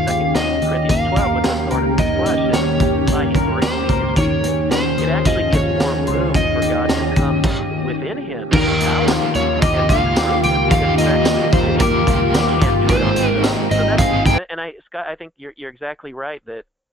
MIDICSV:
0, 0, Header, 1, 7, 480
1, 0, Start_track
1, 0, Tempo, 545455
1, 1745, Time_signature, 4, 2, 24, 8
1, 12656, End_track
2, 0, Start_track
2, 0, Title_t, "Electric slide guitar"
2, 0, Program_c, 0, 29
2, 0, Note_on_c, 0, 77, 84
2, 317, Note_on_c, 0, 75, 82
2, 328, Note_off_c, 0, 77, 0
2, 800, Note_on_c, 0, 77, 78
2, 805, Note_off_c, 0, 75, 0
2, 1477, Note_off_c, 0, 77, 0
2, 1755, Note_on_c, 0, 75, 89
2, 2234, Note_on_c, 0, 73, 89
2, 2244, Note_off_c, 0, 75, 0
2, 3187, Note_off_c, 0, 73, 0
2, 3191, Note_on_c, 0, 72, 76
2, 3677, Note_off_c, 0, 72, 0
2, 3680, Note_on_c, 0, 73, 89
2, 4156, Note_off_c, 0, 73, 0
2, 4159, Note_on_c, 0, 72, 77
2, 4635, Note_on_c, 0, 75, 84
2, 4646, Note_off_c, 0, 72, 0
2, 4877, Note_off_c, 0, 75, 0
2, 4877, Note_on_c, 0, 73, 74
2, 5594, Note_off_c, 0, 73, 0
2, 5597, Note_on_c, 0, 75, 84
2, 6996, Note_off_c, 0, 75, 0
2, 7514, Note_on_c, 0, 70, 106
2, 7956, Note_off_c, 0, 70, 0
2, 8234, Note_on_c, 0, 73, 86
2, 8467, Note_off_c, 0, 73, 0
2, 8471, Note_on_c, 0, 75, 84
2, 8707, Note_on_c, 0, 77, 98
2, 8715, Note_off_c, 0, 75, 0
2, 9152, Note_off_c, 0, 77, 0
2, 9189, Note_on_c, 0, 79, 113
2, 9411, Note_off_c, 0, 79, 0
2, 9426, Note_on_c, 0, 77, 107
2, 9659, Note_off_c, 0, 77, 0
2, 9662, Note_on_c, 0, 75, 88
2, 10143, Note_on_c, 0, 72, 91
2, 10158, Note_off_c, 0, 75, 0
2, 10374, Note_off_c, 0, 72, 0
2, 10378, Note_on_c, 0, 70, 78
2, 11066, Note_off_c, 0, 70, 0
2, 11350, Note_on_c, 0, 72, 111
2, 11794, Note_off_c, 0, 72, 0
2, 12067, Note_on_c, 0, 75, 90
2, 12289, Note_off_c, 0, 75, 0
2, 12308, Note_on_c, 0, 77, 92
2, 12549, Note_off_c, 0, 77, 0
2, 12552, Note_on_c, 0, 79, 92
2, 12656, Note_off_c, 0, 79, 0
2, 12656, End_track
3, 0, Start_track
3, 0, Title_t, "Clean electric guitar"
3, 0, Program_c, 1, 27
3, 0, Note_on_c, 1, 51, 74
3, 0, Note_on_c, 1, 61, 55
3, 69, Note_on_c, 1, 67, 54
3, 95, Note_off_c, 1, 61, 0
3, 304, Note_on_c, 1, 61, 54
3, 534, Note_off_c, 1, 67, 0
3, 545, Note_on_c, 1, 67, 52
3, 786, Note_on_c, 1, 58, 64
3, 1024, Note_on_c, 1, 70, 60
3, 1254, Note_off_c, 1, 67, 0
3, 1264, Note_on_c, 1, 67, 52
3, 1493, Note_off_c, 1, 70, 0
3, 1504, Note_on_c, 1, 70, 56
3, 1736, Note_off_c, 1, 51, 0
3, 1747, Note_on_c, 1, 51, 69
3, 1977, Note_off_c, 1, 67, 0
3, 1987, Note_on_c, 1, 67, 54
3, 2223, Note_off_c, 1, 61, 0
3, 2227, Note_on_c, 1, 61, 57
3, 2458, Note_off_c, 1, 67, 0
3, 2469, Note_on_c, 1, 67, 53
3, 2695, Note_off_c, 1, 58, 0
3, 2705, Note_on_c, 1, 58, 66
3, 2935, Note_off_c, 1, 70, 0
3, 2946, Note_on_c, 1, 70, 62
3, 3173, Note_off_c, 1, 67, 0
3, 3183, Note_on_c, 1, 67, 55
3, 3413, Note_off_c, 1, 70, 0
3, 3424, Note_on_c, 1, 70, 54
3, 3653, Note_off_c, 1, 51, 0
3, 3664, Note_on_c, 1, 51, 76
3, 3712, Note_off_c, 1, 67, 0
3, 3712, Note_off_c, 1, 70, 0
3, 3713, Note_off_c, 1, 58, 0
3, 3904, Note_on_c, 1, 68, 52
3, 4140, Note_off_c, 1, 61, 0
3, 4144, Note_on_c, 1, 61, 57
3, 4372, Note_off_c, 1, 68, 0
3, 4383, Note_on_c, 1, 68, 56
3, 4627, Note_on_c, 1, 53, 61
3, 5096, Note_off_c, 1, 68, 0
3, 5106, Note_on_c, 1, 68, 53
3, 5345, Note_on_c, 1, 72, 58
3, 5582, Note_off_c, 1, 51, 0
3, 5586, Note_on_c, 1, 51, 73
3, 5633, Note_off_c, 1, 72, 0
3, 5634, Note_off_c, 1, 53, 0
3, 5634, Note_off_c, 1, 68, 0
3, 5826, Note_on_c, 1, 67, 57
3, 5852, Note_off_c, 1, 61, 0
3, 6065, Note_on_c, 1, 61, 53
3, 6302, Note_off_c, 1, 67, 0
3, 6306, Note_on_c, 1, 67, 55
3, 6593, Note_off_c, 1, 61, 0
3, 7033, Note_off_c, 1, 51, 0
3, 7033, Note_off_c, 1, 67, 0
3, 7505, Note_on_c, 1, 51, 80
3, 7748, Note_on_c, 1, 58, 61
3, 7987, Note_on_c, 1, 65, 63
3, 8216, Note_off_c, 1, 58, 0
3, 8226, Note_on_c, 1, 58, 63
3, 8467, Note_on_c, 1, 67, 69
3, 8693, Note_off_c, 1, 65, 0
3, 8704, Note_on_c, 1, 65, 61
3, 8934, Note_off_c, 1, 67, 0
3, 8944, Note_on_c, 1, 67, 69
3, 9170, Note_off_c, 1, 65, 0
3, 9181, Note_on_c, 1, 65, 56
3, 9420, Note_off_c, 1, 51, 0
3, 9423, Note_on_c, 1, 51, 85
3, 9652, Note_off_c, 1, 58, 0
3, 9662, Note_on_c, 1, 58, 66
3, 9894, Note_off_c, 1, 65, 0
3, 9905, Note_on_c, 1, 65, 60
3, 10135, Note_off_c, 1, 58, 0
3, 10146, Note_on_c, 1, 58, 63
3, 10374, Note_off_c, 1, 67, 0
3, 10385, Note_on_c, 1, 67, 77
3, 10616, Note_off_c, 1, 65, 0
3, 10627, Note_on_c, 1, 65, 63
3, 10854, Note_off_c, 1, 67, 0
3, 10865, Note_on_c, 1, 67, 70
3, 11092, Note_off_c, 1, 65, 0
3, 11103, Note_on_c, 1, 65, 62
3, 11344, Note_on_c, 1, 44, 94
3, 11392, Note_off_c, 1, 65, 0
3, 11393, Note_off_c, 1, 67, 0
3, 11394, Note_off_c, 1, 58, 0
3, 11588, Note_on_c, 1, 60, 62
3, 11826, Note_on_c, 1, 63, 61
3, 12062, Note_off_c, 1, 60, 0
3, 12066, Note_on_c, 1, 60, 66
3, 12305, Note_on_c, 1, 68, 78
3, 12503, Note_off_c, 1, 51, 0
3, 12542, Note_off_c, 1, 63, 0
3, 12546, Note_on_c, 1, 63, 60
3, 12656, Note_off_c, 1, 44, 0
3, 12656, Note_off_c, 1, 60, 0
3, 12656, Note_off_c, 1, 63, 0
3, 12656, Note_off_c, 1, 68, 0
3, 12656, End_track
4, 0, Start_track
4, 0, Title_t, "Ambient pad"
4, 0, Program_c, 2, 92
4, 0, Note_on_c, 2, 51, 80
4, 0, Note_on_c, 2, 58, 72
4, 0, Note_on_c, 2, 61, 63
4, 0, Note_on_c, 2, 67, 79
4, 3627, Note_off_c, 2, 61, 0
4, 3627, Note_off_c, 2, 67, 0
4, 3628, Note_off_c, 2, 58, 0
4, 3629, Note_off_c, 2, 51, 0
4, 3664, Note_on_c, 2, 61, 70
4, 3665, Note_on_c, 2, 51, 72
4, 3666, Note_on_c, 2, 65, 68
4, 3667, Note_on_c, 2, 68, 84
4, 5565, Note_off_c, 2, 61, 0
4, 5567, Note_off_c, 2, 65, 0
4, 5567, Note_off_c, 2, 68, 0
4, 6516, Note_off_c, 2, 51, 0
4, 7511, Note_on_c, 2, 51, 80
4, 7511, Note_on_c, 2, 58, 69
4, 7511, Note_on_c, 2, 67, 82
4, 7512, Note_on_c, 2, 65, 77
4, 11313, Note_off_c, 2, 51, 0
4, 11313, Note_off_c, 2, 58, 0
4, 11313, Note_off_c, 2, 65, 0
4, 11313, Note_off_c, 2, 67, 0
4, 11344, Note_on_c, 2, 60, 71
4, 11345, Note_on_c, 2, 63, 94
4, 11347, Note_on_c, 2, 56, 79
4, 12656, Note_off_c, 2, 56, 0
4, 12656, Note_off_c, 2, 60, 0
4, 12656, Note_off_c, 2, 63, 0
4, 12656, End_track
5, 0, Start_track
5, 0, Title_t, "Overdriven electric guitar"
5, 0, Program_c, 3, 29
5, 7491, Note_on_c, 3, 51, 67
5, 7505, Note_on_c, 3, 53, 76
5, 7515, Note_on_c, 3, 58, 82
5, 7526, Note_on_c, 3, 65, 84
5, 7536, Note_on_c, 3, 67, 87
5, 8450, Note_off_c, 3, 53, 0
5, 8461, Note_on_c, 3, 53, 64
5, 8463, Note_off_c, 3, 58, 0
5, 8470, Note_off_c, 3, 65, 0
5, 8473, Note_on_c, 3, 58, 69
5, 8480, Note_off_c, 3, 67, 0
5, 8481, Note_on_c, 3, 65, 66
5, 8487, Note_off_c, 3, 51, 0
5, 8490, Note_on_c, 3, 67, 73
5, 8692, Note_off_c, 3, 67, 0
5, 8703, Note_off_c, 3, 53, 0
5, 8703, Note_on_c, 3, 67, 56
5, 8709, Note_off_c, 3, 58, 0
5, 8709, Note_off_c, 3, 65, 0
5, 8719, Note_on_c, 3, 65, 54
5, 8731, Note_on_c, 3, 58, 45
5, 9410, Note_on_c, 3, 51, 75
5, 9424, Note_off_c, 3, 67, 0
5, 9426, Note_on_c, 3, 53, 77
5, 9427, Note_off_c, 3, 58, 0
5, 9432, Note_off_c, 3, 65, 0
5, 9437, Note_on_c, 3, 58, 78
5, 9447, Note_on_c, 3, 65, 78
5, 9456, Note_on_c, 3, 67, 84
5, 10362, Note_off_c, 3, 53, 0
5, 10373, Note_off_c, 3, 58, 0
5, 10373, Note_on_c, 3, 53, 62
5, 10381, Note_off_c, 3, 65, 0
5, 10383, Note_on_c, 3, 58, 70
5, 10391, Note_off_c, 3, 67, 0
5, 10392, Note_on_c, 3, 65, 72
5, 10399, Note_off_c, 3, 51, 0
5, 10401, Note_on_c, 3, 67, 68
5, 10602, Note_off_c, 3, 67, 0
5, 10613, Note_on_c, 3, 67, 63
5, 10618, Note_off_c, 3, 65, 0
5, 10619, Note_off_c, 3, 53, 0
5, 10624, Note_off_c, 3, 58, 0
5, 10628, Note_on_c, 3, 65, 57
5, 10643, Note_on_c, 3, 58, 51
5, 11330, Note_on_c, 3, 44, 86
5, 11339, Note_off_c, 3, 67, 0
5, 11339, Note_on_c, 3, 51, 88
5, 11347, Note_off_c, 3, 65, 0
5, 11348, Note_on_c, 3, 56, 77
5, 11353, Note_off_c, 3, 58, 0
5, 11357, Note_on_c, 3, 60, 75
5, 11365, Note_on_c, 3, 63, 90
5, 11374, Note_on_c, 3, 68, 83
5, 12295, Note_off_c, 3, 56, 0
5, 12297, Note_off_c, 3, 44, 0
5, 12298, Note_on_c, 3, 56, 68
5, 12306, Note_off_c, 3, 60, 0
5, 12309, Note_on_c, 3, 60, 67
5, 12316, Note_off_c, 3, 63, 0
5, 12320, Note_on_c, 3, 63, 69
5, 12323, Note_off_c, 3, 68, 0
5, 12327, Note_on_c, 3, 68, 73
5, 12524, Note_off_c, 3, 68, 0
5, 12534, Note_off_c, 3, 63, 0
5, 12535, Note_on_c, 3, 68, 59
5, 12542, Note_off_c, 3, 56, 0
5, 12544, Note_off_c, 3, 60, 0
5, 12545, Note_on_c, 3, 63, 63
5, 12554, Note_on_c, 3, 60, 52
5, 12563, Note_on_c, 3, 56, 48
5, 12656, Note_off_c, 3, 51, 0
5, 12656, Note_off_c, 3, 56, 0
5, 12656, Note_off_c, 3, 60, 0
5, 12656, Note_off_c, 3, 63, 0
5, 12656, Note_off_c, 3, 68, 0
5, 12656, End_track
6, 0, Start_track
6, 0, Title_t, "Picked electric bass"
6, 0, Program_c, 4, 34
6, 68, Note_on_c, 4, 39, 83
6, 278, Note_off_c, 4, 39, 0
6, 308, Note_on_c, 4, 39, 84
6, 518, Note_off_c, 4, 39, 0
6, 548, Note_on_c, 4, 39, 88
6, 758, Note_off_c, 4, 39, 0
6, 786, Note_on_c, 4, 39, 100
6, 997, Note_off_c, 4, 39, 0
6, 1026, Note_on_c, 4, 39, 82
6, 1237, Note_off_c, 4, 39, 0
6, 1271, Note_on_c, 4, 39, 91
6, 1480, Note_off_c, 4, 39, 0
6, 1512, Note_on_c, 4, 37, 78
6, 1720, Note_off_c, 4, 37, 0
6, 1745, Note_on_c, 4, 39, 89
6, 1956, Note_off_c, 4, 39, 0
6, 1988, Note_on_c, 4, 39, 86
6, 2198, Note_off_c, 4, 39, 0
6, 2229, Note_on_c, 4, 39, 86
6, 2439, Note_off_c, 4, 39, 0
6, 2466, Note_on_c, 4, 39, 93
6, 2677, Note_off_c, 4, 39, 0
6, 2708, Note_on_c, 4, 39, 82
6, 2918, Note_off_c, 4, 39, 0
6, 2946, Note_on_c, 4, 39, 83
6, 3157, Note_off_c, 4, 39, 0
6, 3186, Note_on_c, 4, 39, 95
6, 3397, Note_off_c, 4, 39, 0
6, 3425, Note_on_c, 4, 37, 84
6, 3636, Note_off_c, 4, 37, 0
6, 3665, Note_on_c, 4, 39, 87
6, 3876, Note_off_c, 4, 39, 0
6, 3905, Note_on_c, 4, 39, 83
6, 4117, Note_off_c, 4, 39, 0
6, 4382, Note_on_c, 4, 39, 82
6, 4595, Note_off_c, 4, 39, 0
6, 4624, Note_on_c, 4, 39, 88
6, 4836, Note_off_c, 4, 39, 0
6, 4864, Note_on_c, 4, 39, 84
6, 5075, Note_off_c, 4, 39, 0
6, 5107, Note_on_c, 4, 39, 89
6, 5318, Note_off_c, 4, 39, 0
6, 5349, Note_on_c, 4, 37, 82
6, 5558, Note_off_c, 4, 37, 0
6, 5585, Note_on_c, 4, 39, 78
6, 5796, Note_off_c, 4, 39, 0
6, 5828, Note_on_c, 4, 39, 93
6, 6038, Note_off_c, 4, 39, 0
6, 6065, Note_on_c, 4, 39, 86
6, 6277, Note_off_c, 4, 39, 0
6, 6306, Note_on_c, 4, 39, 82
6, 6517, Note_off_c, 4, 39, 0
6, 7507, Note_on_c, 4, 39, 99
6, 8076, Note_off_c, 4, 39, 0
6, 8228, Note_on_c, 4, 39, 107
6, 8438, Note_off_c, 4, 39, 0
6, 8468, Note_on_c, 4, 39, 100
6, 8678, Note_off_c, 4, 39, 0
6, 8707, Note_on_c, 4, 37, 89
6, 8917, Note_off_c, 4, 37, 0
6, 8950, Note_on_c, 4, 39, 95
6, 9159, Note_off_c, 4, 39, 0
6, 9188, Note_on_c, 4, 37, 95
6, 9398, Note_off_c, 4, 37, 0
6, 9426, Note_on_c, 4, 39, 92
6, 9995, Note_off_c, 4, 39, 0
6, 10146, Note_on_c, 4, 39, 97
6, 10357, Note_off_c, 4, 39, 0
6, 10386, Note_on_c, 4, 39, 99
6, 10597, Note_off_c, 4, 39, 0
6, 10624, Note_on_c, 4, 37, 81
6, 10836, Note_off_c, 4, 37, 0
6, 10866, Note_on_c, 4, 39, 99
6, 11077, Note_off_c, 4, 39, 0
6, 11103, Note_on_c, 4, 31, 99
6, 11315, Note_off_c, 4, 31, 0
6, 11345, Note_on_c, 4, 32, 102
6, 11915, Note_off_c, 4, 32, 0
6, 12064, Note_on_c, 4, 32, 106
6, 12276, Note_off_c, 4, 32, 0
6, 12308, Note_on_c, 4, 32, 106
6, 12518, Note_off_c, 4, 32, 0
6, 12545, Note_on_c, 4, 31, 94
6, 12656, Note_off_c, 4, 31, 0
6, 12656, End_track
7, 0, Start_track
7, 0, Title_t, "Drums"
7, 63, Note_on_c, 9, 42, 53
7, 151, Note_off_c, 9, 42, 0
7, 307, Note_on_c, 9, 38, 91
7, 310, Note_on_c, 9, 42, 57
7, 395, Note_off_c, 9, 38, 0
7, 398, Note_off_c, 9, 42, 0
7, 542, Note_on_c, 9, 42, 37
7, 630, Note_off_c, 9, 42, 0
7, 786, Note_on_c, 9, 36, 80
7, 786, Note_on_c, 9, 42, 78
7, 874, Note_off_c, 9, 36, 0
7, 874, Note_off_c, 9, 42, 0
7, 1024, Note_on_c, 9, 36, 73
7, 1027, Note_on_c, 9, 42, 42
7, 1112, Note_off_c, 9, 36, 0
7, 1115, Note_off_c, 9, 42, 0
7, 1265, Note_on_c, 9, 38, 101
7, 1265, Note_on_c, 9, 42, 47
7, 1353, Note_off_c, 9, 38, 0
7, 1353, Note_off_c, 9, 42, 0
7, 1500, Note_on_c, 9, 42, 41
7, 1588, Note_off_c, 9, 42, 0
7, 1744, Note_on_c, 9, 36, 91
7, 1745, Note_on_c, 9, 42, 53
7, 1832, Note_off_c, 9, 36, 0
7, 1833, Note_off_c, 9, 42, 0
7, 1986, Note_on_c, 9, 42, 51
7, 2074, Note_off_c, 9, 42, 0
7, 2226, Note_on_c, 9, 38, 87
7, 2230, Note_on_c, 9, 42, 68
7, 2314, Note_off_c, 9, 38, 0
7, 2318, Note_off_c, 9, 42, 0
7, 2462, Note_on_c, 9, 42, 36
7, 2465, Note_on_c, 9, 36, 81
7, 2550, Note_off_c, 9, 42, 0
7, 2553, Note_off_c, 9, 36, 0
7, 2706, Note_on_c, 9, 36, 84
7, 2707, Note_on_c, 9, 42, 80
7, 2794, Note_off_c, 9, 36, 0
7, 2795, Note_off_c, 9, 42, 0
7, 2944, Note_on_c, 9, 36, 70
7, 2949, Note_on_c, 9, 42, 44
7, 3032, Note_off_c, 9, 36, 0
7, 3037, Note_off_c, 9, 42, 0
7, 3184, Note_on_c, 9, 42, 51
7, 3185, Note_on_c, 9, 38, 110
7, 3272, Note_off_c, 9, 42, 0
7, 3273, Note_off_c, 9, 38, 0
7, 3422, Note_on_c, 9, 42, 43
7, 3424, Note_on_c, 9, 36, 80
7, 3510, Note_off_c, 9, 42, 0
7, 3512, Note_off_c, 9, 36, 0
7, 3664, Note_on_c, 9, 36, 95
7, 3665, Note_on_c, 9, 42, 57
7, 3752, Note_off_c, 9, 36, 0
7, 3753, Note_off_c, 9, 42, 0
7, 3904, Note_on_c, 9, 42, 55
7, 3992, Note_off_c, 9, 42, 0
7, 4144, Note_on_c, 9, 38, 89
7, 4148, Note_on_c, 9, 42, 62
7, 4232, Note_off_c, 9, 38, 0
7, 4236, Note_off_c, 9, 42, 0
7, 4380, Note_on_c, 9, 42, 38
7, 4468, Note_off_c, 9, 42, 0
7, 4621, Note_on_c, 9, 42, 75
7, 4624, Note_on_c, 9, 36, 86
7, 4709, Note_off_c, 9, 42, 0
7, 4712, Note_off_c, 9, 36, 0
7, 4863, Note_on_c, 9, 36, 68
7, 4866, Note_on_c, 9, 42, 47
7, 4951, Note_off_c, 9, 36, 0
7, 4954, Note_off_c, 9, 42, 0
7, 5105, Note_on_c, 9, 38, 108
7, 5105, Note_on_c, 9, 42, 46
7, 5193, Note_off_c, 9, 38, 0
7, 5193, Note_off_c, 9, 42, 0
7, 5339, Note_on_c, 9, 42, 43
7, 5427, Note_off_c, 9, 42, 0
7, 5583, Note_on_c, 9, 36, 101
7, 5584, Note_on_c, 9, 42, 55
7, 5671, Note_off_c, 9, 36, 0
7, 5672, Note_off_c, 9, 42, 0
7, 5823, Note_on_c, 9, 42, 52
7, 5911, Note_off_c, 9, 42, 0
7, 6063, Note_on_c, 9, 38, 88
7, 6066, Note_on_c, 9, 42, 59
7, 6151, Note_off_c, 9, 38, 0
7, 6154, Note_off_c, 9, 42, 0
7, 6300, Note_on_c, 9, 42, 33
7, 6305, Note_on_c, 9, 36, 81
7, 6388, Note_off_c, 9, 42, 0
7, 6393, Note_off_c, 9, 36, 0
7, 6545, Note_on_c, 9, 36, 105
7, 6545, Note_on_c, 9, 49, 83
7, 6633, Note_off_c, 9, 36, 0
7, 6633, Note_off_c, 9, 49, 0
7, 7506, Note_on_c, 9, 36, 106
7, 7507, Note_on_c, 9, 49, 93
7, 7594, Note_off_c, 9, 36, 0
7, 7595, Note_off_c, 9, 49, 0
7, 7747, Note_on_c, 9, 42, 62
7, 7835, Note_off_c, 9, 42, 0
7, 7988, Note_on_c, 9, 54, 69
7, 7989, Note_on_c, 9, 38, 104
7, 7993, Note_on_c, 9, 42, 75
7, 8076, Note_off_c, 9, 54, 0
7, 8077, Note_off_c, 9, 38, 0
7, 8081, Note_off_c, 9, 42, 0
7, 8222, Note_on_c, 9, 42, 38
7, 8310, Note_off_c, 9, 42, 0
7, 8464, Note_on_c, 9, 42, 93
7, 8467, Note_on_c, 9, 36, 98
7, 8552, Note_off_c, 9, 42, 0
7, 8555, Note_off_c, 9, 36, 0
7, 8705, Note_on_c, 9, 36, 80
7, 8708, Note_on_c, 9, 42, 51
7, 8793, Note_off_c, 9, 36, 0
7, 8796, Note_off_c, 9, 42, 0
7, 8943, Note_on_c, 9, 54, 68
7, 8944, Note_on_c, 9, 42, 58
7, 8945, Note_on_c, 9, 38, 122
7, 9031, Note_off_c, 9, 54, 0
7, 9032, Note_off_c, 9, 42, 0
7, 9033, Note_off_c, 9, 38, 0
7, 9181, Note_on_c, 9, 42, 54
7, 9269, Note_off_c, 9, 42, 0
7, 9424, Note_on_c, 9, 36, 108
7, 9426, Note_on_c, 9, 42, 62
7, 9512, Note_off_c, 9, 36, 0
7, 9514, Note_off_c, 9, 42, 0
7, 9663, Note_on_c, 9, 42, 60
7, 9751, Note_off_c, 9, 42, 0
7, 9901, Note_on_c, 9, 54, 59
7, 9903, Note_on_c, 9, 38, 113
7, 9906, Note_on_c, 9, 42, 73
7, 9989, Note_off_c, 9, 54, 0
7, 9991, Note_off_c, 9, 38, 0
7, 9994, Note_off_c, 9, 42, 0
7, 10140, Note_on_c, 9, 42, 42
7, 10144, Note_on_c, 9, 36, 98
7, 10228, Note_off_c, 9, 42, 0
7, 10232, Note_off_c, 9, 36, 0
7, 10381, Note_on_c, 9, 42, 94
7, 10384, Note_on_c, 9, 36, 109
7, 10469, Note_off_c, 9, 42, 0
7, 10472, Note_off_c, 9, 36, 0
7, 10622, Note_on_c, 9, 36, 79
7, 10625, Note_on_c, 9, 42, 49
7, 10710, Note_off_c, 9, 36, 0
7, 10713, Note_off_c, 9, 42, 0
7, 10862, Note_on_c, 9, 54, 67
7, 10863, Note_on_c, 9, 38, 120
7, 10863, Note_on_c, 9, 42, 52
7, 10950, Note_off_c, 9, 54, 0
7, 10951, Note_off_c, 9, 38, 0
7, 10951, Note_off_c, 9, 42, 0
7, 11099, Note_on_c, 9, 42, 51
7, 11102, Note_on_c, 9, 36, 98
7, 11187, Note_off_c, 9, 42, 0
7, 11190, Note_off_c, 9, 36, 0
7, 11342, Note_on_c, 9, 36, 111
7, 11342, Note_on_c, 9, 42, 59
7, 11430, Note_off_c, 9, 36, 0
7, 11430, Note_off_c, 9, 42, 0
7, 11581, Note_on_c, 9, 42, 58
7, 11669, Note_off_c, 9, 42, 0
7, 11824, Note_on_c, 9, 54, 70
7, 11826, Note_on_c, 9, 38, 117
7, 11829, Note_on_c, 9, 42, 74
7, 11912, Note_off_c, 9, 54, 0
7, 11914, Note_off_c, 9, 38, 0
7, 11917, Note_off_c, 9, 42, 0
7, 12064, Note_on_c, 9, 42, 43
7, 12152, Note_off_c, 9, 42, 0
7, 12306, Note_on_c, 9, 36, 99
7, 12306, Note_on_c, 9, 42, 95
7, 12394, Note_off_c, 9, 36, 0
7, 12394, Note_off_c, 9, 42, 0
7, 12545, Note_on_c, 9, 36, 78
7, 12549, Note_on_c, 9, 42, 55
7, 12633, Note_off_c, 9, 36, 0
7, 12637, Note_off_c, 9, 42, 0
7, 12656, End_track
0, 0, End_of_file